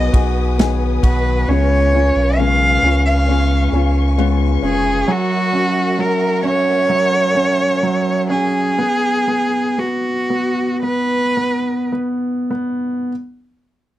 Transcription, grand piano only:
0.00 0.58 B3 medium
0.00 0.13 F#4 medium
0.13 1.02 F#4 medium
0.58 1.45 B3 medium
1.03 1.47 F#4 medium
1.49 1.93 C#4 medium
1.94 2.37 C#4 medium
2.38 2.82 C#4 medium
2.84 3.27 C#4 medium
3.29 3.72 C#4 medium
3.73 4.17 C#4 medium
4.18 4.61 C#4 medium
4.63 5.05 C#4 medium
5.08 5.97 F#3 medium
5.53 6.42 C#4 medium
5.99 6.88 F#3 medium
6.43 7.33 C#4 medium
6.89 7.81 F#3 medium
7.35 8.28 C#4 medium
7.83 8.75 F#3 medium
8.30 8.76 C#4 medium
8.78 9.26 B3 medium
9.28 9.77 B3 medium
9.78 10.28 B3 medium
10.30 10.81 B3 medium
10.83 11.35 B3 medium
11.37 11.91 B3 medium
11.92 12.49 B3 medium
12.51 13.08 B3 medium

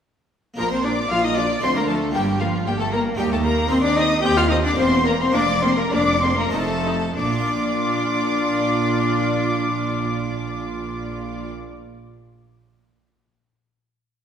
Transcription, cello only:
0.58 0.70 A#3 medium
0.71 0.84 C4 medium
0.84 0.92 D4 medium
1.11 1.26 F4 medium
1.25 1.37 D#4 medium
1.38 1.46 D4 medium
1.64 1.69 C4 loud
1.76 1.82 A#3 medium
1.90 2.15 A3 medium
2.15 2.41 G3 medium
2.41 2.69 F3 medium
2.67 2.79 G3 medium
2.80 2.95 A3 medium
2.93 3.21 A#3 loud
3.19 3.34 G3 loud
3.32 3.46 A3 medium
3.44 3.70 A#3 loud
3.71 3.83 C4 loud
3.83 3.98 D4 loud
3.96 4.22 D#4 loud
4.23 4.38 G4 loud
4.37 4.52 F4 loud
4.50 4.63 D#4 medium
4.64 4.78 D4 loud
4.78 5.05 C4 loud
5.06 5.19 A#3 loud
5.20 5.33 C4 loud
5.34 5.42 D4 loud
5.62 5.76 C4 loud
5.77 5.83 A#3 medium
5.91 6.21 D4 loud
6.22 6.37 C4 loud
6.37 6.52 A#3 medium
6.53 7.16 A3 loud
7.17 11.48 D4 medium

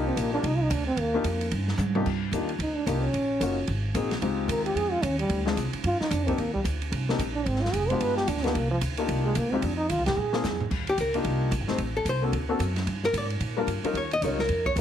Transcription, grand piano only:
0.00 0.30 A#3 medium
0.00 0.30 D4 medium
0.00 0.30 D#4 medium
0.00 0.30 F4 medium
0.00 0.31 G4 medium
0.34 0.43 A#3 medium
0.34 0.43 D4 medium
0.34 0.43 D#4 medium
0.34 0.44 F4 medium
0.34 0.44 G4 medium
1.14 1.24 A#3 medium
1.14 1.24 D4 medium
1.14 1.24 D#4 medium
1.14 1.25 F4 medium
1.14 1.25 G4 medium
1.95 2.05 C3 medium
1.95 2.05 A#3 medium
1.95 2.05 D4 medium
1.95 2.05 D#4 medium
1.95 2.06 F4 medium
1.95 2.06 G4 loud
2.33 2.48 A#3 medium
2.33 2.48 D4 medium
2.33 2.48 D#4 medium
2.33 2.48 F4 medium
2.33 2.49 G4 medium
2.87 3.02 A#3 medium
2.87 3.02 D4 medium
2.87 3.02 D#4 medium
2.87 3.02 F4 medium
2.87 3.03 G4 medium
3.41 3.56 A#3 medium
3.41 3.56 C#4 medium
3.41 3.56 D#4 medium
3.41 3.56 F4 medium
3.41 3.56 F#4 medium
3.95 4.10 A#3 medium
3.95 4.10 C4 medium
3.95 4.10 D#4 medium
3.95 4.11 F#4 medium
3.95 4.11 G#4 medium
4.22 4.97 G#3 medium
4.22 4.97 C4 medium
4.22 4.97 D#4 medium
4.22 4.97 F4 medium
4.22 4.97 G4 medium
5.46 5.56 G#3 medium
5.46 5.56 C4 medium
5.46 5.56 D4 medium
5.46 5.56 F4 medium
5.46 5.57 G#4 medium
6.27 6.37 A#3 medium
6.27 6.37 C4 medium
6.27 6.38 D4 medium
6.27 6.38 D#4 medium
6.27 6.38 G4 medium
7.09 7.19 A#3 medium
7.09 7.19 C4 medium
7.09 7.19 D4 medium
7.09 7.19 D#4 medium
7.09 7.19 G4 medium
7.90 8.26 G#3 medium
7.90 8.26 B3 medium
7.90 8.26 D4 medium
7.90 8.26 F4 medium
7.90 8.27 G4 medium
8.44 8.54 A#3 medium
8.44 8.54 D4 medium
8.44 8.54 D#4 medium
8.44 8.54 F4 medium
8.44 8.55 G4 medium
8.98 9.34 A#3 medium
8.98 9.34 D4 medium
8.98 9.34 D#4 medium
8.98 9.34 F4 medium
8.98 9.34 G4 medium
9.52 9.62 G#3 medium
9.52 9.62 C4 medium
9.52 9.62 D#4 medium
9.52 9.62 F4 medium
9.52 9.63 G4 medium
10.33 10.43 A#3 medium
10.33 10.43 C4 medium
10.33 10.43 D4 medium
10.33 10.43 F4 medium
10.33 10.43 G#4 medium
11.14 11.50 A#3 medium
11.14 11.50 D4 medium
11.14 11.50 D#4 medium
11.14 11.50 F4 medium
11.14 11.50 G4 medium
11.68 11.78 A3 medium
11.68 11.78 C4 medium
11.68 11.78 D#4 medium
11.68 11.79 G4 medium
11.68 11.79 C5 medium
12.22 12.32 A#3 medium
12.22 12.32 C4 medium
12.22 12.32 D4 medium
12.22 12.32 F#4 medium
12.22 12.33 A4 medium
12.49 12.59 A#3 medium
12.49 12.59 C4 medium
12.49 12.59 D4 medium
12.49 12.59 F#4 medium
12.49 12.59 A4 medium
13.57 13.67 G3 medium
13.57 13.67 A#3 medium
13.57 13.67 D4 medium
13.57 13.67 F4 medium
13.57 13.67 A#4 medium
13.84 13.94 G3 medium
13.84 13.94 C#4 medium
13.84 13.94 D#4 medium
13.84 13.94 F4 medium
13.84 13.95 A#4 medium
14.23 14.37 G3 medium
14.23 14.37 C#4 medium
14.23 14.37 D#4 medium
14.23 14.38 F4 medium
14.23 14.38 A#4 medium
14.77 14.80 G3 medium
14.77 14.80 C#4 medium

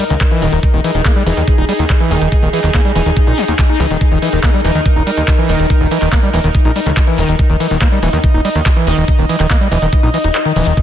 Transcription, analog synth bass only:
0.10 0.16 C#2 medium
0.42 0.48 D#1 medium
0.53 0.58 D#1 medium
0.74 0.79 D#1 medium
0.95 1.01 D#1 medium
1.26 1.32 D#1 medium
1.37 1.43 D#2 medium
1.58 1.64 D#1 medium
1.79 1.85 D#2 medium
2.11 2.17 D#1 loud
2.22 2.27 D#1 medium
2.43 2.48 D#1 medium
2.64 2.70 D#1 medium
2.95 3.01 D#1 loud
3.06 3.12 D#1 medium
3.27 3.33 A#1 medium
3.48 3.54 D#2 medium
3.80 3.86 C#2 loud
3.91 3.96 D#1 medium
4.12 4.18 D#1 medium
4.33 4.39 D#1 medium
4.64 4.70 D#1 loud
4.75 4.81 D#2 medium
4.96 5.02 D#1 medium
5.17 5.23 D#2 medium
5.49 5.55 D#1 loud
5.60 5.65 D#1 medium
5.81 5.87 D#1 medium
6.02 6.08 D#1 medium
6.34 6.39 D#1 medium
6.44 6.50 D#1 medium
6.65 6.71 A#1 medium
6.86 6.92 C#2 medium
7.18 7.24 D#1 loud
7.29 7.34 D#1 medium
7.50 7.56 D#1 medium
7.71 7.77 D#1 medium
8.03 8.08 D#1 medium
8.13 8.19 D#2 medium
8.34 8.40 D#1 medium
8.55 8.61 D#2 medium
8.87 8.93 D#1 medium
8.98 9.03 D#1 medium
9.19 9.25 D#1 medium
9.40 9.46 D#1 medium
9.72 9.77 D#1 loud
9.82 9.88 D#1 medium
10.03 10.09 A#1 medium
10.24 10.30 D#1 medium
10.56 10.62 D#1 loud
10.67 10.72 D#1 medium

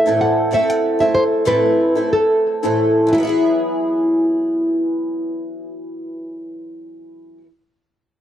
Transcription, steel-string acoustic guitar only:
0.06 0.51 A2 medium
0.06 0.51 E3 medium
0.06 0.50 A3 medium
0.06 0.51 C4 medium
0.06 0.50 E4 medium
0.06 0.50 A4 medium
0.51 0.99 A3 medium
0.51 0.99 C4 medium
0.51 0.99 E4 medium
0.51 0.98 A4 medium
0.99 1.45 A3 soft
0.99 1.44 C4 soft
0.99 1.45 E4 medium
0.99 1.45 A4 medium
1.45 1.96 A2 medium
1.45 1.96 E3 medium
1.45 1.96 A3 medium
1.45 1.95 C4 medium
1.45 1.95 E4 medium
1.45 1.94 A4 medium
1.95 2.63 A3 soft
1.95 2.62 C4 soft
1.95 2.63 E4 soft
1.95 2.62 A4 medium
2.63 3.13 A2 medium
2.63 3.06 E3 medium
2.63 3.12 A3 medium
2.63 3.13 C4 medium
2.63 3.13 E4 medium
2.63 3.13 A4 medium
3.07 7.38 E3 medium
3.13 7.41 F#3 medium
3.18 7.44 B3 medium
3.23 7.46 E4 medium
3.27 7.49 G#4 medium

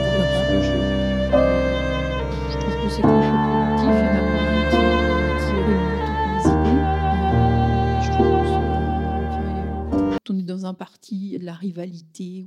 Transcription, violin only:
0.00 1.34 D5 soft
1.34 2.21 C5 soft
2.20 3.03 A#4 soft
3.04 3.91 A4 soft
3.89 5.59 C5 medium
5.58 6.02 A#4 soft
6.00 6.46 A4 soft
6.44 9.72 G4 soft
9.92 10.18 A#4 soft

